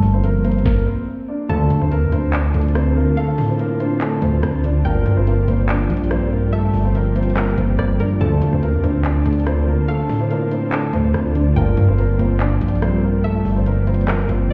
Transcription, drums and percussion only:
0.02 open hi-hat
0.24 closed hi-hat
0.45 closed hi-hat
0.52 closed hi-hat
0.59 closed hi-hat
0.65 kick, snare, closed hi-hat
0.73 closed hi-hat
0.80 closed hi-hat
1.49 closed hi-hat
1.70 closed hi-hat
1.92 closed hi-hat
2.12 closed hi-hat
2.33 clap, closed hi-hat
2.54 closed hi-hat
2.61 closed hi-hat
2.68 closed hi-hat
2.75 cross-stick, closed hi-hat
3.17 closed hi-hat
3.38 open hi-hat
3.59 closed hi-hat
3.80 closed hi-hat
4.01 clap, closed hi-hat
4.22 closed hi-hat
4.43 cross-stick, closed hi-hat
4.64 closed hi-hat
4.85 closed hi-hat
5.06 closed hi-hat
5.27 closed hi-hat
5.48 closed hi-hat
5.69 clap, closed hi-hat
5.90 closed hi-hat
5.97 closed hi-hat
6.04 closed hi-hat
6.11 cross-stick, closed hi-hat
6.53 closed hi-hat
6.74 open hi-hat
6.95 closed hi-hat
7.16 closed hi-hat
7.23 closed hi-hat
7.30 closed hi-hat
7.37 cross-stick, clap, closed hi-hat
7.44 closed hi-hat
7.51 closed hi-hat
7.58 closed hi-hat
7.79 cross-stick, closed hi-hat
8.00 closed hi-hat
8.21 closed hi-hat
8.42 closed hi-hat
8.63 closed hi-hat
8.84 closed hi-hat
9.05 clap, closed hi-hat
9.26 closed hi-hat
9.33 closed hi-hat
9.40 closed hi-hat
9.47 cross-stick, closed hi-hat
9.89 closed hi-hat
10.09 open hi-hat
10.31 closed hi-hat
10.51 closed hi-hat
10.72 clap, closed hi-hat
10.93 closed hi-hat
11.14 cross-stick, closed hi-hat
11.35 closed hi-hat
11.56 closed hi-hat
11.77 closed hi-hat
11.98 closed hi-hat
12.19 closed hi-hat
12.40 clap, closed hi-hat
12.61 closed hi-hat
12.68 closed hi-hat
12.75 closed hi-hat
12.82 cross-stick, closed hi-hat
13.24 closed hi-hat
13.45 open hi-hat
13.66 closed hi-hat
13.87 closed hi-hat
13.94 closed hi-hat
14.01 closed hi-hat
14.08 cross-stick, clap, closed hi-hat
14.15 closed hi-hat
14.22 closed hi-hat
14.29 closed hi-hat

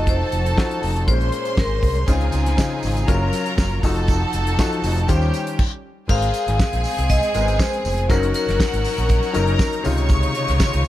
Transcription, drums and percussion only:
0.07 kick, closed hi-hat
0.32 closed hi-hat
0.46 closed hi-hat
0.58 kick, snare
0.71 closed hi-hat
0.83 open hi-hat
0.96 closed hi-hat
1.08 kick, closed hi-hat
1.21 closed hi-hat
1.32 closed hi-hat
1.45 closed hi-hat
1.57 kick, snare
1.83 kick, open hi-hat
1.95 closed hi-hat
2.08 kick, closed hi-hat, tambourine
2.21 closed hi-hat
2.32 closed hi-hat, tambourine
2.46 snare, closed hi-hat
2.58 kick, snare, tambourine
2.83 open hi-hat, tambourine
2.96 closed hi-hat, tambourine
3.08 kick, closed hi-hat, tambourine
3.33 closed hi-hat, tambourine
3.46 closed hi-hat
3.58 kick, snare, tambourine
3.71 closed hi-hat
3.83 kick, open hi-hat, tambourine
3.96 closed hi-hat, tambourine
4.08 kick, closed hi-hat, tambourine
4.33 closed hi-hat, tambourine
4.47 closed hi-hat
4.59 kick, snare, tambourine
4.72 closed hi-hat
4.84 open hi-hat, tambourine
4.97 closed hi-hat
5.08 kick, closed hi-hat, tambourine
5.22 tambourine
5.34 closed hi-hat, tambourine
5.47 closed hi-hat
5.59 kick, crash
6.09 kick, crash, tambourine
6.22 closed hi-hat
6.34 closed hi-hat, tambourine
6.48 closed hi-hat
6.59 kick, snare, tambourine
6.73 closed hi-hat
6.84 open hi-hat, tambourine
6.98 closed hi-hat
7.09 kick, closed hi-hat, tambourine
7.23 closed hi-hat, tambourine
7.34 closed hi-hat, tambourine
7.48 closed hi-hat, tambourine
7.59 kick, snare, tambourine
7.73 closed hi-hat
7.85 open hi-hat, tambourine
7.98 closed hi-hat
8.10 kick, closed hi-hat, tambourine
8.23 closed hi-hat
8.34 closed hi-hat, tambourine
8.49 snare, closed hi-hat
8.60 kick, snare, tambourine
8.73 closed hi-hat
8.84 open hi-hat, tambourine
8.98 closed hi-hat, tambourine
9.09 kick, closed hi-hat, tambourine
9.23 closed hi-hat, tambourine
9.34 closed hi-hat, tambourine
9.47 closed hi-hat
9.59 kick, snare, tambourine
9.73 closed hi-hat
9.84 open hi-hat, tambourine
9.97 closed hi-hat, tambourine
10.09 kick, closed hi-hat, tambourine
10.23 closed hi-hat
10.34 closed hi-hat, tambourine
10.48 snare, closed hi-hat
10.60 kick, snare, tambourine
10.73 closed hi-hat
10.84 tambourine

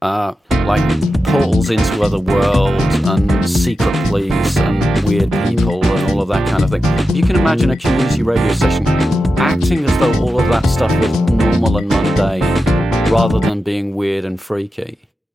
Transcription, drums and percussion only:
0.51 kick, closed hi-hat, high conga, claves, shekere
0.77 closed hi-hat, high conga, low conga, shekere
0.89 snare, claves, shekere
1.01 closed hi-hat, high conga, low conga, shekere
1.14 kick, closed hi-hat, high conga
1.27 closed hi-hat, low conga, claves, shekere
1.39 closed hi-hat, shekere
1.52 kick, closed hi-hat, high conga, shekere
1.64 snare, closed hi-hat, claves
1.78 kick, snare, closed hi-hat, high conga, shekere
1.92 snare, shekere
2.02 closed hi-hat, high conga, claves, shekere
2.17 closed hi-hat
2.28 closed hi-hat, low conga, shekere
2.42 snare, closed hi-hat
2.52 kick, closed hi-hat, claves, shekere
2.67 closed hi-hat
2.79 closed hi-hat, high conga, low conga, shekere
2.91 snare, closed hi-hat, claves, shekere
3.04 closed hi-hat, high conga, shekere
3.17 kick, closed hi-hat, high conga
3.29 kick, closed hi-hat, low conga, claves, shekere
3.42 shekere
3.55 kick, closed hi-hat, high conga, shekere
3.67 claves
3.79 kick, snare, closed hi-hat, high conga, shekere
3.93 snare, closed hi-hat, shekere
4.05 closed hi-hat, high conga, claves, shekere
4.20 snare
4.30 open hi-hat, high conga, low conga, shekere
4.45 snare
4.56 kick, closed hi-hat, high conga, claves, shekere
4.82 closed hi-hat, high conga, low conga, shekere
4.94 snare, claves, shekere
5.07 closed hi-hat, high conga, low conga, shekere
5.20 kick, closed hi-hat, high conga
5.32 closed hi-hat, low conga, claves, shekere
5.45 closed hi-hat, shekere
5.58 kick, snare, closed hi-hat, shekere
5.70 closed hi-hat, claves
5.83 kick, snare, closed hi-hat, high conga, shekere
5.96 snare, shekere
6.08 closed hi-hat, high conga, claves, shekere
6.21 closed hi-hat
6.33 closed hi-hat, low conga, shekere
6.46 snare, closed hi-hat
6.59 kick, closed hi-hat, claves, shekere
6.72 closed hi-hat
6.84 closed hi-hat, high conga, low conga, shekere
6.97 snare, closed hi-hat, claves, shekere
7.08 closed hi-hat, high conga, shekere
7.22 kick, snare, closed hi-hat, high conga
7.34 kick, closed hi-hat, low conga, claves, shekere
7.47 shekere
7.59 kick, closed hi-hat, high conga, shekere
7.73 claves
7.84 kick, snare, closed hi-hat, high conga, shekere
7.98 snare, closed hi-hat, shekere
8.10 closed hi-hat, high conga, claves, shekere
8.25 high conga
8.36 open hi-hat, high conga, low conga, shekere
8.50 snare
8.61 kick, closed hi-hat, claves, shekere
8.86 closed hi-hat, high conga, low conga, shekere
8.99 snare, claves, shekere
9.11 closed hi-hat, high conga, low conga, shekere
9.25 kick, closed hi-hat, high conga
9.36 closed hi-hat, low conga, claves, shekere
9.49 closed hi-hat, shekere
9.61 kick, closed hi-hat, shekere
9.75 snare, closed hi-hat, claves
9.87 kick, snare, closed hi-hat, high conga, shekere
10.01 snare, shekere
10.13 closed hi-hat, high conga, claves, shekere
10.27 snare, closed hi-hat
10.39 closed hi-hat, low conga, shekere
10.52 snare, closed hi-hat
10.63 kick, closed hi-hat, high conga, claves, shekere
10.77 closed hi-hat
10.89 snare, closed hi-hat, high conga, shekere
11.02 snare, closed hi-hat, claves, shekere
11.13 closed hi-hat, high conga, shekere
11.28 kick, closed hi-hat, high conga
11.40 kick, closed hi-hat, low conga, claves, shekere
11.52 shekere
11.66 kick, closed hi-hat, high conga, shekere
11.78 claves
11.91 kick, snare, closed hi-hat, high conga, shekere
12.04 snare, closed hi-hat, shekere
12.16 closed hi-hat, high conga, claves, shekere
12.42 open hi-hat, high conga, low conga, shekere
12.56 snare
12.66 kick, closed hi-hat, claves, shekere
12.93 snare, closed hi-hat, high conga, shekere
13.04 snare, claves, shekere
13.17 closed hi-hat, high conga, low conga, shekere
13.30 kick, closed hi-hat, high conga
13.42 closed hi-hat, low conga, claves, shekere

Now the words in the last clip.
uh, like portals into other worlds and secret police and weird people and all of that kind of thing. You can imagine a community radio station acting as though all of that stuff was normal and mundane rather than being weird and freaky.